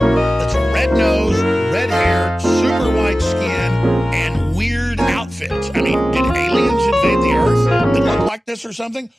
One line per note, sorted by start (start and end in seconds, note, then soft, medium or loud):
0.00 0.48 A#1 medium
0.00 0.13 F#3 medium
0.00 0.12 A#3 medium
0.00 0.13 A#3 medium
0.00 0.13 C#4 medium
0.00 0.12 E4 medium
0.00 0.13 E4 medium
0.00 0.12 F#4 medium
0.00 0.14 A#4 medium
0.00 0.12 C#5 loud
0.16 0.50 C#4 medium
0.16 0.50 F#4 medium
0.16 0.50 A#4 medium
0.16 0.50 D#5 loud
0.52 1.24 C#2 medium
0.52 0.78 A#3 medium
0.52 0.78 E4 medium
0.52 0.78 F#4 medium
0.52 0.78 C#5 loud
0.79 1.16 A#3 medium
0.79 1.16 E4 medium
0.79 1.16 F#4 medium
0.79 1.16 C5 loud
0.91 1.49 F#3 medium
0.91 1.49 A#3 medium
0.91 1.49 C#4 soft
0.91 1.49 E4 soft
0.91 1.49 A#4 medium
1.27 2.01 F#2 medium
1.27 1.89 F#3 medium
1.27 1.89 C#4 medium
1.27 1.89 E4 medium
1.27 1.89 A#4 loud
1.91 2.28 F3 medium
1.91 2.28 C4 medium
1.91 2.28 D#4 medium
1.91 2.41 A4 medium
1.91 2.28 A4 medium
1.91 2.41 C5 medium
1.91 2.41 D#5 medium
1.91 2.40 F5 loud
2.04 2.77 F2 medium
2.43 3.02 F3 medium
2.43 3.02 A3 medium
2.43 2.79 A3 medium
2.43 2.79 C4 medium
2.43 3.02 C4 medium
2.43 2.79 D#4 medium
2.43 3.02 D#4 medium
2.43 2.79 F4 medium
2.43 3.02 A4 medium
2.68 2.77 A4 medium
2.68 2.77 C5 medium
2.68 2.77 D#5 medium
2.68 2.77 F5 medium
2.81 3.17 C2 medium
2.81 3.18 F3 medium
2.81 3.18 C4 medium
2.81 3.18 D#4 medium
2.81 3.18 A4 medium
3.19 3.55 F2 medium
3.19 3.46 A3 medium
3.19 3.46 D#4 medium
3.19 3.45 F4 medium
3.19 3.46 C5 medium
3.46 4.74 G#3 medium
3.46 4.74 C#4 medium
3.46 4.74 F4 medium
3.46 4.74 A#4 medium
3.57 4.31 A#1 medium
3.83 3.95 F3 medium
3.83 3.95 A#3 medium
3.83 3.96 C4 medium
3.83 3.96 C#4 medium
3.83 3.96 G#4 medium
4.35 5.08 F1 medium
4.98 5.11 F3 medium
4.98 5.11 A#3 medium
4.98 5.11 C4 soft
4.98 5.11 C#4 soft
4.98 5.08 A#4 medium
4.98 5.12 A#4 medium
4.98 5.09 C5 medium
4.98 5.08 C#5 medium
4.98 5.09 G#5 medium
5.11 5.49 F2 medium
5.49 5.87 C#2 medium
5.49 5.67 C#3 medium
5.49 5.67 A#3 medium
5.49 5.66 C4 medium
5.49 5.66 G#4 medium
5.75 6.24 F3 medium
5.75 6.24 A#3 soft
5.75 6.25 C4 soft
5.75 6.25 C#4 medium
5.75 6.25 G#4 medium
5.88 6.26 C2 medium
5.93 6.14 G#3 medium
6.16 6.32 C4 medium
6.27 6.64 D#2 medium
6.27 6.53 F4 medium
6.52 6.64 F3 medium
6.52 6.64 A#3 medium
6.52 6.64 C4 medium
6.52 6.64 C#4 medium
6.52 6.70 G#4 medium
6.52 6.65 A#4 medium
6.65 7.02 C#2 medium
6.65 6.91 A#4 medium
6.92 7.10 C#5 loud
7.03 7.41 C2 medium
7.03 7.62 F3 medium
7.03 7.62 A#3 medium
7.03 7.62 C4 medium
7.03 7.62 C#4 medium
7.03 7.62 G#4 medium
7.09 7.32 C5 medium
7.31 7.48 A#4 loud
7.41 7.79 A#1 medium
7.46 7.69 G#4 medium
7.65 7.75 C#3 medium
7.65 7.75 A#3 medium
7.65 7.75 C4 medium
7.65 7.75 G#4 loud
7.71 7.86 F4 medium
7.79 8.17 G#1 medium
7.79 8.02 F3 medium
7.79 8.02 A#3 soft
7.79 8.03 C4 soft
7.79 8.03 C#4 soft
7.79 8.03 G#4 medium
7.84 8.09 C#4 medium
8.05 8.14 D#3 medium
8.05 8.14 F#3 medium
8.05 8.29 G#3 medium
8.05 8.15 C#4 medium
8.05 8.15 F4 medium
8.18 8.29 D#2 medium
8.18 8.29 F#3 medium
8.18 8.29 C#4 soft
8.18 8.29 D#4 medium
8.18 8.29 F4 soft
8.18 8.29 A#4 medium